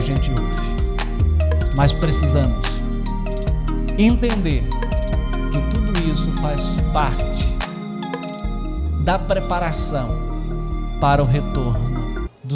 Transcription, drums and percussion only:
0.01 closed hi-hat soft
0.06 closed hi-hat medium
0.11 closed hi-hat medium
0.16 kick loud
0.16 closed hi-hat medium
0.37 closed hi-hat medium
0.57 closed hi-hat medium
0.78 kick loud
0.78 open hi-hat medium
0.99 clap loud
0.99 closed hi-hat medium
1.20 kick loud
1.40 closed hi-hat medium
1.51 cross-stick loud
1.61 kick loud
1.61 closed hi-hat medium
1.66 closed hi-hat medium
1.71 closed hi-hat medium
1.77 closed hi-hat medium
1.82 kick loud
1.82 closed hi-hat medium
2.02 closed hi-hat medium
2.23 closed hi-hat medium
2.44 kick loud
2.65 clap loud
2.65 closed hi-hat medium
3.06 closed hi-hat medium
3.27 closed hi-hat soft
3.32 closed hi-hat soft
3.37 closed hi-hat medium
3.42 closed hi-hat medium
3.47 kick loud
3.47 closed hi-hat medium
3.68 closed hi-hat medium
3.88 closed hi-hat medium
4.09 kick loud
4.30 clap loud
4.30 closed hi-hat medium
4.51 kick medium
4.71 closed hi-hat medium
4.82 cross-stick loud
4.92 kick loud
4.92 closed hi-hat soft
4.97 closed hi-hat soft
5.02 closed hi-hat medium
5.08 closed hi-hat medium
5.13 kick loud
5.13 closed hi-hat medium
5.33 closed hi-hat medium
5.54 closed hi-hat medium
5.75 kick loud
5.96 clap loud
5.96 closed hi-hat medium
6.37 closed hi-hat medium
6.58 closed hi-hat soft
6.63 closed hi-hat soft
6.68 closed hi-hat medium
6.73 closed hi-hat medium
6.78 kick loud
6.78 closed hi-hat medium
6.99 closed hi-hat medium
7.19 closed hi-hat medium
7.40 kick loud
7.40 open hi-hat medium
7.61 clap loud
7.61 closed hi-hat medium
8.02 closed hi-hat medium
8.13 cross-stick loud
8.23 closed hi-hat medium
8.28 closed hi-hat medium
8.33 closed hi-hat medium
8.39 closed hi-hat medium

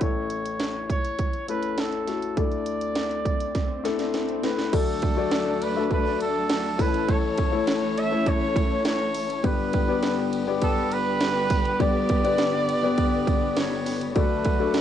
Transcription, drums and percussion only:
0.01 kick loud
0.01 closed hi-hat medium
0.30 closed hi-hat medium
0.46 closed hi-hat soft
0.60 snare medium
0.60 closed hi-hat medium
0.90 kick medium
0.90 closed hi-hat medium
1.05 closed hi-hat soft
1.19 kick medium
1.19 closed hi-hat medium
1.33 closed hi-hat soft
1.48 closed hi-hat medium
1.63 closed hi-hat soft
1.78 snare medium
1.78 closed hi-hat medium
1.93 closed hi-hat soft
2.08 snare soft
2.08 closed hi-hat medium
2.23 closed hi-hat soft
2.37 kick loud
2.37 closed hi-hat medium
2.52 closed hi-hat soft
2.66 closed hi-hat medium
2.81 closed hi-hat soft
2.95 snare medium
2.95 closed hi-hat medium
3.11 closed hi-hat soft
3.25 kick medium
3.25 closed hi-hat medium
3.40 closed hi-hat soft
3.55 kick medium
3.55 snare soft
3.55 closed hi-hat medium
3.85 snare medium
3.85 closed hi-hat medium
3.99 snare medium
3.99 closed hi-hat soft
4.14 snare medium
4.14 closed hi-hat medium
4.29 closed hi-hat soft
4.43 snare medium
4.43 closed hi-hat medium
4.58 snare medium
4.58 closed hi-hat soft
4.73 kick loud
4.73 crash loud
4.73 ride medium
5.02 kick medium
5.02 ride medium
5.31 snare loud
5.31 ride medium
5.62 ride medium
5.91 kick medium
5.91 ride medium
6.21 ride medium
6.50 snare loud
6.50 ride medium
6.79 kick medium
6.79 open hi-hat medium
6.79 ride medium
6.94 ride soft
7.09 kick loud
7.09 ride medium
7.38 kick medium
7.38 ride medium
7.67 snare loud
7.67 ride medium
7.98 ride medium
8.26 kick medium
8.26 ride medium
8.56 kick loud
8.56 ride medium
8.85 snare loud
8.85 ride medium
9.15 open hi-hat medium
9.15 ride medium
9.30 ride soft
9.44 kick loud
9.44 ride medium
9.73 kick medium
9.73 ride medium
10.03 snare medium
10.03 ride medium
10.33 ride medium
10.62 kick medium
10.62 ride medium
10.92 ride medium
11.21 snare loud
11.21 ride medium
11.50 kick medium
11.50 open hi-hat medium
11.50 ride medium
11.65 ride soft
11.80 kick loud
11.80 ride medium
12.09 kick medium
12.09 ride medium
12.24 ride medium
12.38 snare loud
12.38 ride medium
12.69 ride medium
12.98 kick medium
12.98 ride medium
13.27 kick loud
13.27 ride medium
13.56 snare loud
13.56 ride medium
13.86 snare soft
13.86 open hi-hat medium
13.86 ride medium
14.01 ride soft
14.16 kick loud
14.16 ride medium
14.45 kick medium
14.45 ride medium
14.74 snare loud
14.74 ride medium

